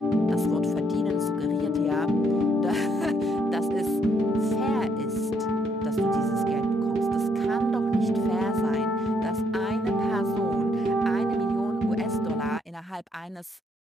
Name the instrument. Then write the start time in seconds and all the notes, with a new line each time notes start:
handpan
Already playing: D4
0.12 F3 A3
0.29 A4
0.45 D4
0.77 A4
0.94 D4
1.10 A4
1.43 D4
1.60 D#4
1.75 D4
1.92 G4
2.08 G3 A#3
2.24 G4
2.41 D4
2.73 G4
3.06 D4
3.22 G4
3.38 A#3
3.71 G4
3.87 D4
4.03 G3 A3
4.20 A4
4.35 A3
4.51 A4
4.67 A3
4.84 A4
5.16 A3
5.33 A4
5.49 A3
5.65 A4
5.82 A3
5.98 G3 G4
6.14 A#3
6.47 G4
6.63 A#3
6.96 G4
7.12 A#3
7.44 G4
7.60 A#3
7.93 G3 A3
8.09 A4
8.26 A3
8.41 A4
8.58 A3
8.74 A4
9.06 A3
9.22 A4
9.38 A3
9.55 A4
9.71 A3
9.87 G3 G4
10.04 A#3
10.36 G4
10.52 A#3
10.85 G4
11.02 A#3
11.33 G4
11.50 A#3
11.81 G3 A3
11.98 A4
12.14 A3
12.30 A4
12.46 A3